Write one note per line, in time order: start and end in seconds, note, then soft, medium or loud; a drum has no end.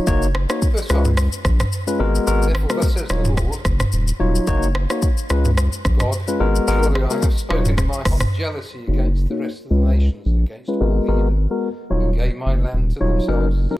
0.07 0.46 F#1 loud
0.07 0.26 A#3 loud
0.07 0.26 D#4 medium
0.07 0.26 F#4 medium
0.07 0.26 C#5 loud
0.07 kick loud
0.07 shaker medium
0.22 shaker medium
0.35 cross-stick loud
0.50 0.67 A#3 medium
0.50 0.67 D#4 medium
0.50 0.67 F#4 medium
0.50 0.67 C#5 medium
0.50 cross-stick loud
0.50 shaker medium
0.62 kick loud
0.62 shaker medium
0.77 shaker medium
0.89 1.29 C#2 loud
0.89 1.09 G#3 medium
0.89 1.09 C#4 medium
0.89 1.09 F4 medium
0.89 1.09 B4 medium
0.89 cross-stick medium
0.89 shaker medium
1.05 mid tom medium
1.05 shaker soft
1.17 cross-stick loud
1.17 shaker medium
1.33 shaker medium
1.45 1.64 A#1 medium
1.45 kick medium
1.45 cross-stick medium
1.45 shaker soft
1.60 cross-stick loud
1.60 mid tom medium
1.60 shaker medium
1.72 shaker medium
1.87 1.98 G#3 medium
1.87 2.04 C#4 medium
1.87 2.04 F4 medium
1.87 2.05 B4 medium
1.87 shaker medium
1.99 2.19 G#1 loud
1.99 2.25 G#3 medium
1.99 2.25 B3 medium
1.99 2.25 F#4 medium
1.99 2.25 A#4 loud
2.15 shaker medium
2.27 2.66 G#1 loud
2.27 2.46 G#3 loud
2.27 2.46 B3 medium
2.27 2.46 F#4 medium
2.27 2.46 A#4 loud
2.27 shaker medium
2.42 shaker soft
2.55 cross-stick loud
2.70 2.87 G#3 medium
2.70 2.87 B3 medium
2.70 2.87 F#4 medium
2.70 2.87 A#4 medium
2.70 cross-stick medium
2.70 shaker medium
2.82 kick loud
2.82 shaker medium
2.97 shaker medium
3.09 3.49 D#1 loud
3.09 3.29 F#3 medium
3.09 3.29 D#4 medium
3.09 3.29 F4 medium
3.09 3.29 C#5 medium
3.09 cross-stick loud
3.09 shaker medium
3.25 mid tom medium
3.25 shaker medium
3.37 kick loud
3.37 cross-stick loud
3.37 shaker medium
3.53 shaker medium
3.65 3.84 F#1 loud
3.65 kick medium
3.65 cross-stick medium
3.65 shaker soft
3.80 cross-stick medium
3.80 mid tom loud
3.80 shaker medium
3.92 4.12 D#1 medium
3.92 shaker medium
4.08 shaker medium
4.20 4.39 D#1 medium
4.20 4.45 F#3 medium
4.20 4.45 D#4 medium
4.20 4.45 F4 medium
4.20 4.46 C#5 medium
4.35 shaker medium
4.47 4.86 F#1 loud
4.47 4.66 A#3 loud
4.47 4.66 D#4 medium
4.47 4.66 F#4 medium
4.47 4.67 C#5 loud
4.47 kick loud
4.47 shaker medium
4.63 shaker soft
4.75 cross-stick loud
4.90 5.07 A#3 medium
4.90 5.07 D#4 medium
4.90 5.07 F#4 medium
4.90 5.07 C#5 medium
4.90 cross-stick medium
4.90 shaker medium
5.02 kick loud
5.02 shaker medium
5.18 shaker medium
5.30 5.69 C#2 loud
5.30 5.49 G#3 medium
5.30 5.49 C#4 medium
5.30 5.49 F4 medium
5.30 5.49 B4 medium
5.30 cross-stick medium
5.30 shaker soft
5.45 mid tom medium
5.45 shaker soft
5.57 cross-stick loud
5.57 shaker medium
5.73 shaker medium
5.85 6.05 A#1 loud
5.85 kick medium
5.85 cross-stick medium
5.85 shaker medium
6.00 cross-stick loud
6.00 mid tom loud
6.00 shaker medium
6.13 shaker medium
6.28 6.39 G#3 medium
6.28 6.45 C#4 medium
6.28 6.45 F4 medium
6.28 6.45 B4 medium
6.28 shaker medium
6.40 6.60 G#1 loud
6.40 6.66 G#3 loud
6.40 6.66 B3 medium
6.40 6.66 F#4 medium
6.40 6.66 A#4 loud
6.56 shaker medium
6.67 7.07 G#1 loud
6.67 6.86 G#3 loud
6.67 6.86 B3 medium
6.67 6.87 F#4 medium
6.67 6.87 A#4 loud
6.67 shaker medium
6.83 shaker soft
6.95 cross-stick loud
7.10 7.27 G#3 medium
7.10 7.27 B3 medium
7.10 7.27 F#4 medium
7.10 7.28 A#4 medium
7.10 shaker medium
7.23 kick loud
7.23 shaker medium
7.38 shaker medium
7.50 7.89 D#1 loud
7.50 7.69 F#3 medium
7.50 7.69 D#4 medium
7.50 7.69 F4 medium
7.50 7.69 C#5 medium
7.50 cross-stick loud
7.65 mid tom medium
7.65 shaker soft
7.78 kick loud
7.78 cross-stick loud
7.78 shaker medium
7.93 shaker medium
8.05 8.25 F#1 medium
8.05 kick medium
8.05 cross-stick loud
8.05 open hi-hat soft
8.05 shaker soft
8.20 cross-stick medium
8.20 mid tom loud
8.20 shaker medium
8.88 9.27 F#1 loud
8.88 9.07 A#3 medium
8.88 9.07 D#4 medium
8.88 9.07 F#4 medium
8.88 9.07 C#5 loud
9.30 9.47 A#3 medium
9.30 9.47 D#4 medium
9.30 9.48 F#4 medium
9.30 9.48 C#5 medium
9.70 10.09 C#2 loud
9.70 9.89 G#3 medium
9.70 9.89 C#4 medium
9.70 9.89 F4 medium
9.70 9.90 B4 medium
10.25 10.45 A#1 medium
10.68 10.79 G#3 medium
10.68 10.85 C#4 medium
10.68 10.85 F4 medium
10.68 10.85 B4 medium
10.80 11.00 G#1 loud
10.80 11.06 G#3 medium
10.80 11.06 B3 medium
10.80 11.06 F#4 medium
10.80 11.06 A#4 loud
11.08 11.47 G#1 loud
11.08 11.27 G#3 medium
11.08 11.27 B3 medium
11.08 11.27 F#4 medium
11.08 11.27 A#4 loud
11.50 11.68 G#3 medium
11.50 11.68 B3 medium
11.50 11.68 F#4 medium
11.50 11.68 A#4 medium
11.90 12.30 D#1 loud
11.90 12.09 F#3 medium
11.90 12.09 D#4 medium
11.90 12.09 F4 medium
11.90 12.10 C#5 medium
12.46 12.65 F#1 medium
12.73 12.93 D#1 medium
13.00 13.20 D#1 medium
13.00 13.26 F#3 medium
13.00 13.26 D#4 medium
13.00 13.26 F4 medium
13.00 13.26 C#5 medium
13.28 13.67 F#1 loud
13.28 13.47 F#3 medium
13.28 13.47 C#4 medium
13.28 13.47 D#4 medium
13.28 13.47 A#4 loud
13.71 13.77 F#3 medium
13.71 13.77 C#4 medium
13.71 13.77 D#4 medium
13.71 13.77 A#4 medium